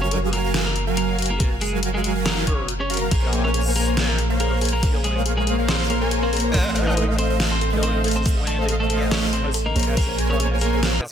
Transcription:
Already playing: F#1
0.01 F#3 C#4 F#4 A#4 C#5 F5 G#5
0.11 closed hi-hat
0.33 A#3 A#4, closed hi-hat
0.44 F#3 F#4 A#4 F5 G#5
0.54 F#3 F#4 A#4 F5 G#5, snare, closed hi-hat
0.66 A#3 A#4
0.76 closed hi-hat
0.87 F#3 F#4 A#4 F5 G#5
0.97 A#3 A#4, closed hi-hat
1.18 F#3 F#4 A#4 F5 G#5, closed hi-hat
1.22 closed hi-hat
1.26 closed hi-hat
1.30 A#3 A#4
1.40 F#3 F#4 A#4 F5 G#5, kick, closed hi-hat
1.61 G#3 G#4, closed hi-hat
1.73 F#3 F#4 A#4 F5 G#5
1.83 closed hi-hat
1.94 G#3 G#4
2.04 closed hi-hat
2.16 F#3 F#4 A#4 F5 G#5
2.26 A#3 A#4, snare, closed hi-hat
2.47 C#4 C#5, kick, closed hi-hat
2.68 closed hi-hat
2.80 C#4 C#5
2.90 F#3 F#4 A#4 F5 A#5, closed hi-hat
2.94 closed hi-hat
2.97 closed hi-hat
3.01 F#3 F#4 A#4 F5 A#5
3.11 A#1 A#3 G#4 A#4 C5 C#5 G#5, kick, closed hi-hat, crash
3.23 C5
3.33 G#4, closed hi-hat
3.44 A#3 C#4 A#4 C5 C#5 G#5
3.54 G#4, closed hi-hat
3.66 F5
3.76 A#3 G#4 A#4, closed hi-hat
3.87 A#3 A#4 C5 C#5 G#5
3.97 A#3 G#4 A#4 C5 C#5 F5, snare, closed hi-hat, crash
4.09 A#3 A#4
4.19 G#4, closed hi-hat
4.30 A#3 A#4 C5 C#5 F5
4.40 A#3 G#4 A#4, closed hi-hat
4.51 C5
4.61 A#3 G#4 A#4 C5 C#5 G#5, closed hi-hat, open hi-hat
4.69 closed hi-hat
4.73 A#3 A#4
4.83 A#3 G#4 A#4 C5 C#5 G#5, kick, closed hi-hat, crash
4.94 F5
5.04 G#3 G#4, closed hi-hat
5.16 A#3 A#4 C5 C#5 F5
5.26 G#4, closed hi-hat
5.37 G#3 G#4 A#4
5.47 G#4, closed hi-hat
5.59 A#3 A#4 C5 C#5 F5
5.68 C4 G#4 C5, snare, closed hi-hat, crash
5.80 C5
5.90 A#3 G#4 A#4 C5 C#5 C6, closed hi-hat
6.01 A#3 A#4 C5 C#5 G#5
6.11 G#4, closed hi-hat
6.23 C4 C5 F5
6.33 A#3 G#4 A#4 C5 C#5 A#5, closed hi-hat, open hi-hat
6.40 closed hi-hat
6.44 C5
6.54 A1 A3 C4 A4 C5 D#5 F5, kick, closed hi-hat, crash
6.66 C5
6.76 A4, closed hi-hat
6.87 A3 D#4 A4 C5 D#5 F5 A5
6.97 A4, closed hi-hat
7.09 D#5
7.18 C4 A4 C5, closed hi-hat
7.30 A3 A4 C5 D#5 F5
7.40 A3 A4 C5 D#5 F5, snare, closed hi-hat, crash
7.51 C4 C5 A5
7.61 A4, closed hi-hat
7.73 A3 A4 C5 D#5 F5
7.83 C4 A4 C5, closed hi-hat
7.94 C5
8.04 A3 A4 C5 D#5 F5, closed hi-hat, open hi-hat
8.11 closed hi-hat
8.16 C4 C5 A5
8.26 A3 A4 C5 D#5 F5, kick, closed hi-hat, crash
8.37 D#5
8.47 A3 A4, closed hi-hat
8.59 A3 A4 C5 D#5 F5
8.69 A4, closed hi-hat
8.80 A3 A4 A5
8.90 A4, closed hi-hat
9.01 A3 A4 C5 D#5 F5
9.11 C#4 A4 C#5, snare, closed hi-hat, crash
9.23 C5
9.33 C4 A4 C5, closed hi-hat
9.44 A5
9.54 A4, closed hi-hat
9.66 A#3 A#4 D#5
9.76 A#1 A#3 G#4 A#4 C5 C#5 A#5, closed hi-hat, open hi-hat
9.83 closed hi-hat
9.87 A#3 A#4 C5 C#5 A#5
9.97 A#3 G#4 A#4 G#5, kick, closed hi-hat, crash
10.09 C5
10.18 G#4, closed hi-hat
10.30 A#3 C#4 A#4 C5 C#5 G#5
10.40 G#4, closed hi-hat
10.51 F5
10.61 A#3 G#4 A#4, closed hi-hat
10.73 A#3 A#4 C5 C#5 G#5
10.83 A#3 G#4 A#4 C5 C#5 F5, snare, closed hi-hat, crash
10.94 A#3 A#4

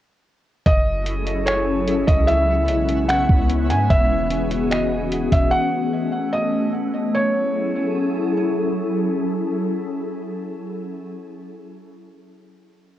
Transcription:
0.66 F#1 F#3 A3 C#4 E4 F#4 G#4 A4 D#5, kick, closed hi-hat
1.06 closed hi-hat
1.27 closed hi-hat
1.46 C#5, finger snap, closed hi-hat
1.88 closed hi-hat
2.07 C#2 D#5, kick, closed hi-hat
2.27 C#3 G#3 B3 C#4 E4 C#5 E5, closed hi-hat
2.68 B1, closed hi-hat
2.89 closed hi-hat
3.09 F#5, finger snap, closed hi-hat
3.29 C#2, kick
3.50 closed hi-hat
3.70 G#2 G#5, closed hi-hat
3.90 E1 E3 F#4 G#4 E5, kick, closed hi-hat
4.30 closed hi-hat
4.51 closed hi-hat
4.71 D#5, finger snap, closed hi-hat
5.12 closed hi-hat
5.32 E1 E5, kick, closed hi-hat
5.51 A3 F#5
6.33 D#5
7.15 F#3 C#4 E4 G#4 A4 C#5

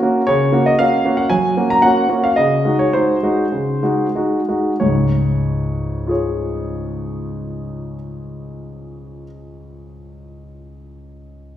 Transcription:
Already playing: A#4
0.03 A#3 C#4 F#4
0.27 C#3 C#5
0.52 A#3 C#4 F#4
0.66 D#5
0.79 A#3 C#4 F#4 F5
1.05 A#3 C#4 F#4
1.17 F#5
1.30 F#3 G#5
1.57 A#3 C#4 F#4
1.70 A#5
1.82 A#3 C#4 F#4 F#5
2.09 A#3 C#4 F#4
2.24 F5
2.36 C#3 D#5
2.65 G#3 D#4 F#4
2.79 C#5
2.93 G#3 D#4 F#4 C5
3.23 G#3 D#4 F#4
3.52 C#3
3.83 G#3 D#4 F#4
4.15 G#3 D#4 F#4
4.49 G#3 D#4 F#4
4.80 C#2 G#2 C#5
6.07 F4 G#4 C#5

